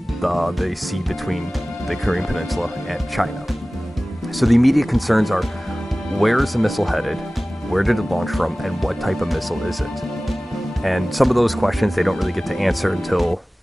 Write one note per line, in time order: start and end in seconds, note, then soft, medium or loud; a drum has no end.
0.08 0.18 D2 loud
0.08 11.70 D3 medium
0.08 0.25 F3 medium
0.08 3.93 C4 medium
0.08 0.22 C4 medium
0.08 0.21 D4 loud
0.08 3.93 F4 medium
0.08 0.20 A4 medium
0.08 kick loud
0.08 crash loud
0.08 muted conga soft
0.21 0.30 D2 loud
0.21 muted clean electric guitar stroke medium
0.33 0.50 D3 loud
0.33 0.46 F3 medium
0.33 0.46 C4 medium
0.33 0.45 D4 medium
0.33 0.44 A4 medium
0.33 open hi-hat medium
0.33 muted conga soft
0.33 high conga medium
0.45 0.59 F3 medium
0.45 0.58 C4 medium
0.45 0.58 D4 medium
0.45 0.57 A4 medium
0.45 closed hi-hat medium
0.45 high conga medium
0.58 0.74 D2 loud
0.58 kick loud
0.58 snare loud
0.58 clap medium
0.58 closed hi-hat medium
0.70 muted clean electric guitar stroke soft
0.81 0.91 D3 loud
0.81 0.98 F3 medium
0.81 0.96 C4 medium
0.81 0.95 D4 medium
0.81 0.95 A4 loud
0.81 open hi-hat medium
0.81 muted conga soft
0.81 low conga medium
0.95 1.03 D3 loud
0.95 muted clean electric guitar stroke soft
0.95 snare soft
0.95 closed hi-hat medium
1.06 1.23 D2 loud
1.06 3.93 D4 loud
1.06 3.93 C5 loud
1.06 3.94 F5 loud
1.06 muted clean electric guitar stroke soft
1.06 kick loud
1.06 closed hi-hat medium
1.06 muted conga soft
1.06 high conga medium
1.21 1.30 F3 medium
1.21 1.30 C4 medium
1.21 1.31 D4 medium
1.21 1.31 A4 medium
1.31 1.48 D3 loud
1.31 1.44 F3 medium
1.31 1.44 C4 medium
1.31 1.44 D4 medium
1.31 1.43 A4 medium
1.31 open hi-hat medium
1.31 muted conga soft
1.43 muted clean electric guitar stroke medium
1.43 closed hi-hat medium
1.55 1.72 D2 loud
1.55 kick loud
1.55 snare loud
1.55 clap medium
1.55 closed hi-hat medium
1.55 muted conga soft
1.68 muted clean electric guitar stroke soft
1.68 high conga medium
1.68 low conga medium
1.79 1.96 C#2 medium
1.79 1.96 F3 loud
1.79 1.93 C4 loud
1.79 1.92 D4 loud
1.79 1.92 A4 loud
1.79 open hi-hat medium
1.79 muted conga soft
1.79 low conga medium
1.92 muted clean electric guitar stroke soft
1.92 closed hi-hat medium
2.03 2.12 D2 loud
2.03 2.20 F3 medium
2.03 2.17 C4 medium
2.03 2.17 D4 medium
2.03 2.16 A4 medium
2.03 kick loud
2.03 closed hi-hat medium
2.03 muted conga soft
2.17 2.24 D2 medium
2.17 muted clean electric guitar stroke soft
2.27 2.44 D3 loud
2.27 2.41 F3 medium
2.27 2.40 C4 medium
2.27 2.40 D4 medium
2.27 2.39 A4 medium
2.27 open hi-hat medium
2.27 muted conga soft
2.27 high conga medium
2.40 2.53 F3 medium
2.40 2.53 C4 medium
2.40 2.52 D4 medium
2.40 2.52 A4 medium
2.40 closed hi-hat soft
2.40 high conga medium
2.50 2.68 D2 loud
2.50 kick loud
2.50 snare loud
2.50 clap medium
2.50 closed hi-hat medium
2.65 muted clean electric guitar stroke medium
2.75 2.85 D3 medium
2.75 2.92 F3 medium
2.75 2.88 C4 medium
2.75 2.89 D4 medium
2.75 2.87 A4 loud
2.75 open hi-hat medium
2.75 muted conga soft
2.75 low conga medium
2.88 2.97 D3 loud
2.88 muted clean electric guitar stroke soft
2.88 closed hi-hat soft
2.99 3.17 D2 loud
2.99 muted clean electric guitar stroke soft
2.99 kick loud
2.99 closed hi-hat medium
2.99 muted conga soft
2.99 high conga medium
3.13 3.23 F3 medium
3.13 3.24 C4 medium
3.13 3.24 D4 medium
3.13 3.24 A4 medium
3.24 3.41 D3 loud
3.24 3.38 F3 medium
3.24 3.38 C4 medium
3.24 3.37 D4 medium
3.24 3.37 A4 medium
3.24 open hi-hat medium
3.24 muted conga soft
3.37 muted clean electric guitar stroke medium
3.37 closed hi-hat soft
3.48 3.66 D2 medium
3.48 kick loud
3.48 snare loud
3.48 clap loud
3.48 closed hi-hat medium
3.48 muted conga soft
3.62 muted clean electric guitar stroke medium
3.62 high conga medium
3.62 low conga medium
3.71 3.90 D#2 medium
3.71 3.89 F3 medium
3.71 3.86 C4 medium
3.71 3.86 D4 medium
3.71 3.85 A4 medium
3.71 open hi-hat medium
3.71 muted conga soft
3.71 low conga loud
3.86 muted clean electric guitar stroke soft
3.86 closed hi-hat medium
3.95 4.06 E2 loud
3.95 4.13 G3 medium
3.95 7.82 G3 medium
3.95 4.11 D4 medium
3.95 4.10 E4 medium
3.95 7.82 E4 medium
3.95 4.09 B4 medium
3.95 kick loud
3.95 closed hi-hat medium
4.11 4.19 E2 medium
4.11 muted clean electric guitar stroke soft
4.21 4.39 E3 loud
4.21 4.35 G3 medium
4.21 4.35 D4 medium
4.21 4.34 E4 medium
4.21 4.34 B4 medium
4.21 open hi-hat medium
4.21 high conga medium
4.34 4.47 G3 medium
4.34 4.47 D4 medium
4.34 4.47 E4 medium
4.34 4.46 B4 medium
4.34 closed hi-hat medium
4.34 high conga medium
4.46 4.62 E2 loud
4.46 kick loud
4.46 snare loud
4.46 clap medium
4.46 closed hi-hat medium
4.46 muted conga soft
4.59 muted clean electric guitar stroke soft
4.69 4.79 E3 loud
4.69 4.87 G3 medium
4.69 4.83 D4 medium
4.69 4.82 E4 loud
4.69 4.82 B4 loud
4.69 open hi-hat medium
4.69 low conga medium
4.83 4.91 E3 medium
4.83 muted clean electric guitar stroke soft
4.83 closed hi-hat medium
4.94 5.11 E2 loud
4.94 7.82 E4 medium
4.94 7.82 D5 medium
4.94 7.82 G5 loud
4.94 muted clean electric guitar stroke soft
4.94 kick loud
4.94 closed hi-hat medium
4.94 muted conga soft
4.94 high conga medium
5.08 5.17 G3 medium
5.08 5.18 D4 medium
5.08 5.19 E4 medium
5.08 5.19 B4 medium
5.19 5.36 E3 loud
5.19 5.32 G3 medium
5.19 5.32 D4 medium
5.19 5.31 E4 medium
5.19 5.31 B4 medium
5.19 open hi-hat medium
5.19 muted conga soft
5.32 muted clean electric guitar stroke medium
5.32 closed hi-hat soft
5.43 5.60 E2 medium
5.43 kick loud
5.43 snare loud
5.43 clap loud
5.43 closed hi-hat medium
5.43 muted conga soft
5.54 muted clean electric guitar stroke soft
5.54 high conga medium
5.54 low conga medium
5.67 5.84 D#2 medium
5.67 5.84 G3 medium
5.67 5.81 D4 medium
5.67 5.80 E4 medium
5.67 5.80 B4 loud
5.67 open hi-hat medium
5.67 muted conga soft
5.67 low conga medium
5.80 muted clean electric guitar stroke soft
5.80 closed hi-hat medium
5.91 6.00 E2 loud
5.91 6.08 G3 medium
5.91 6.04 D4 loud
5.91 6.03 E4 loud
5.91 6.02 B4 medium
5.91 kick loud
5.91 closed hi-hat medium
6.03 6.12 E2 loud
6.03 muted clean electric guitar stroke medium
6.15 6.33 E3 loud
6.15 6.29 G3 medium
6.15 6.28 D4 medium
6.15 6.28 E4 medium
6.15 6.27 B4 medium
6.15 open hi-hat medium
6.15 muted conga soft
6.15 high conga medium
6.28 6.41 G3 medium
6.28 6.41 D4 medium
6.28 6.41 E4 medium
6.28 6.40 B4 medium
6.28 closed hi-hat soft
6.28 high conga medium
6.39 6.56 E2 loud
6.39 kick loud
6.39 snare loud
6.39 clap medium
6.39 closed hi-hat medium
6.54 muted clean electric guitar stroke medium
6.64 6.74 E3 loud
6.64 6.84 G3 medium
6.64 6.78 D4 medium
6.64 6.78 E4 loud
6.64 6.77 B4 medium
6.64 open hi-hat medium
6.64 muted conga soft
6.64 low conga medium
6.76 6.85 E3 loud
6.76 muted clean electric guitar stroke soft
6.76 closed hi-hat soft
6.88 7.05 E3 loud
6.88 muted clean electric guitar stroke soft
6.88 kick loud
6.88 closed hi-hat medium
6.88 high conga medium
7.02 7.13 G3 medium
7.02 7.14 D4 medium
7.02 7.15 E4 medium
7.02 7.15 B4 medium
7.13 7.30 E3 loud
7.13 7.26 G3 medium
7.13 7.26 D4 medium
7.13 7.26 E4 medium
7.13 7.25 B4 medium
7.13 open hi-hat medium
7.25 muted clean electric guitar stroke medium
7.25 closed hi-hat soft
7.36 7.62 E2 loud
7.36 kick loud
7.36 snare loud
7.36 clap medium
7.36 closed hi-hat medium
7.36 muted conga soft
7.50 muted clean electric guitar stroke soft
7.50 high conga medium
7.50 low conga medium
7.60 7.79 C#2 medium
7.60 7.78 G3 medium
7.60 7.74 D4 medium
7.60 7.74 E4 medium
7.60 7.74 B4 medium
7.60 open hi-hat medium
7.60 low conga medium
7.73 muted clean electric guitar stroke soft
7.73 closed hi-hat medium
7.85 7.94 D2 loud
7.85 8.02 A3 medium
7.85 9.78 C4 medium
7.85 7.99 D4 medium
7.85 11.70 F4 medium
7.85 7.99 F4 loud
7.85 7.98 C5 loud
7.85 11.70 D5 medium
7.85 11.70 A5 medium
7.85 kick loud
7.85 closed hi-hat medium
7.99 8.07 D2 loud
7.99 muted clean electric guitar stroke medium
8.10 8.27 D3 loud
8.10 8.23 A3 medium
8.10 8.23 D4 medium
8.10 8.22 F4 medium
8.10 8.22 C5 medium
8.10 open hi-hat medium
8.10 muted conga soft
8.10 high conga medium
8.22 8.36 A3 medium
8.22 8.35 D4 medium
8.22 8.35 F4 medium
8.22 8.34 C5 medium
8.22 closed hi-hat soft
8.22 high conga medium
8.33 8.50 D2 loud
8.33 kick loud
8.33 snare loud
8.33 clap medium
8.33 closed hi-hat medium
8.47 muted clean electric guitar stroke soft
8.58 8.67 D3 loud
8.58 8.75 A3 medium
8.58 8.72 D4 medium
8.58 8.72 F4 medium
8.58 8.70 C5 loud
8.58 open hi-hat medium
8.58 muted conga soft
8.58 low conga medium
8.71 8.79 D3 medium
8.71 muted clean electric guitar stroke soft
8.71 snare soft
8.71 closed hi-hat medium
8.82 8.99 D2 loud
8.82 muted clean electric guitar stroke soft
8.82 kick loud
8.82 closed hi-hat medium
8.82 muted conga soft
8.82 high conga medium
8.96 9.05 A3 medium
8.96 9.06 D4 medium
8.96 9.06 F4 medium
8.96 9.07 C5 medium
9.07 9.23 D3 loud
9.07 9.20 A3 medium
9.07 9.19 D4 medium
9.07 9.19 F4 medium
9.07 9.17 C5 medium
9.07 open hi-hat medium
9.07 muted conga soft
9.18 muted clean electric guitar stroke medium
9.18 closed hi-hat soft
9.31 9.48 D2 loud
9.31 kick loud
9.31 snare loud
9.31 clap medium
9.31 closed hi-hat medium
9.31 muted conga soft
9.44 muted clean electric guitar stroke soft
9.44 high conga medium
9.44 low conga medium
9.54 9.72 C#2 medium
9.54 9.71 A3 medium
9.54 9.66 D4 loud
9.54 9.66 F4 loud
9.54 9.65 C5 medium
9.54 open hi-hat medium
9.54 low conga medium
9.66 muted clean electric guitar stroke soft
9.66 closed hi-hat medium
9.78 9.88 D2 loud
9.78 9.95 A3 medium
9.78 11.71 B3 medium
9.78 9.92 D4 loud
9.78 9.92 F4 medium
9.78 9.91 C5 medium
9.78 kick loud
9.78 closed hi-hat medium
9.92 10.00 D2 medium
9.92 muted clean electric guitar stroke medium
10.02 10.19 D3 loud
10.02 10.17 A3 medium
10.02 10.17 D4 medium
10.02 10.16 F4 medium
10.02 10.15 C5 medium
10.02 open hi-hat medium
10.02 muted conga soft
10.02 high conga medium
10.16 10.29 A3 medium
10.16 10.29 D4 medium
10.16 10.29 F4 medium
10.16 10.28 C5 medium
10.16 closed hi-hat medium
10.16 high conga medium
10.26 10.44 D2 loud
10.26 kick loud
10.26 snare loud
10.26 clap medium
10.26 closed hi-hat medium
10.26 muted conga soft
10.40 muted clean electric guitar stroke soft
10.51 10.60 D3 loud
10.51 10.68 A3 medium
10.51 10.64 D4 medium
10.51 10.64 F4 medium
10.51 10.64 C5 loud
10.51 open hi-hat medium
10.51 low conga medium
10.64 10.72 D3 loud
10.64 muted clean electric guitar stroke soft
10.64 snare soft
10.64 closed hi-hat medium
10.76 10.93 D2 loud
10.76 muted clean electric guitar stroke soft
10.76 kick loud
10.76 closed hi-hat medium
10.76 muted conga soft
10.76 high conga medium
10.90 11.01 A3 medium
10.90 11.02 D4 medium
10.90 11.01 F4 medium
10.90 11.03 C5 loud
10.99 11.16 D3 loud
10.99 11.14 A3 medium
10.99 11.15 D4 medium
10.99 11.14 F4 medium
10.99 open hi-hat medium
10.99 muted conga soft
11.04 11.13 C5 medium
11.14 muted clean electric guitar stroke medium
11.14 closed hi-hat soft
11.25 11.42 D2 medium
11.25 kick loud
11.25 snare loud
11.25 clap medium
11.25 closed hi-hat medium
11.38 muted clean electric guitar stroke soft
11.38 high conga medium
11.38 low conga medium
11.48 11.65 D#2 loud
11.48 11.66 A3 medium
11.48 11.63 D4 medium
11.48 11.62 F4 medium
11.48 11.62 C5 loud
11.48 open hi-hat medium
11.48 low conga medium
11.62 muted clean electric guitar stroke soft
11.62 closed hi-hat medium
11.73 11.82 E2 loud
11.73 13.33 D3 medium
11.73 13.33 G3 medium
11.73 11.90 B3 medium
11.73 11.88 D4 medium
11.73 13.33 E4 medium
11.73 11.87 G4 loud
11.73 11.86 B4 loud
11.73 13.33 D5 medium
11.73 13.33 G5 loud
11.73 kick loud
11.73 closed hi-hat medium
11.86 11.94 E2 medium
11.86 muted clean electric guitar stroke soft
11.97 12.14 E3 loud
11.97 12.11 B3 medium
11.97 12.11 D4 medium
11.97 12.10 G4 medium
11.97 12.09 B4 medium
11.97 open hi-hat medium
11.97 muted conga soft
11.97 high conga medium
12.09 12.23 B3 soft
12.09 12.23 D4 medium
12.09 12.23 G4 medium
12.09 12.22 B4 medium
12.09 closed hi-hat medium
12.09 high conga medium
12.20 12.39 E2 loud
12.20 kick loud
12.20 snare loud
12.20 clap medium
12.20 closed hi-hat medium
12.20 muted conga soft
12.36 muted clean electric guitar stroke soft
12.44 12.55 E3 loud
12.44 12.63 B3 medium
12.44 12.60 D4 medium
12.44 12.59 G4 loud
12.44 12.58 B4 loud
12.44 open hi-hat medium
12.44 muted conga soft
12.44 low conga medium
12.59 12.67 E3 loud
12.59 muted clean electric guitar stroke soft
12.59 closed hi-hat medium
12.69 12.87 E2 loud
12.69 muted clean electric guitar stroke soft
12.69 kick loud
12.69 closed hi-hat medium
12.69 muted conga soft
12.69 high conga medium
12.83 12.93 B3 medium
12.83 12.94 D4 medium
12.83 12.94 G4 medium
12.83 12.95 B4 medium
12.94 13.11 E3 loud
12.94 13.08 B3 medium
12.94 13.08 D4 medium
12.94 13.08 G4 medium
12.94 13.07 B4 medium
12.94 open hi-hat medium
13.09 muted clean electric guitar stroke medium
13.09 closed hi-hat soft
13.18 13.33 E2 medium
13.18 muted clean electric guitar stroke soft
13.18 kick loud
13.18 snare loud
13.18 clap loud
13.18 closed hi-hat medium
13.18 muted conga soft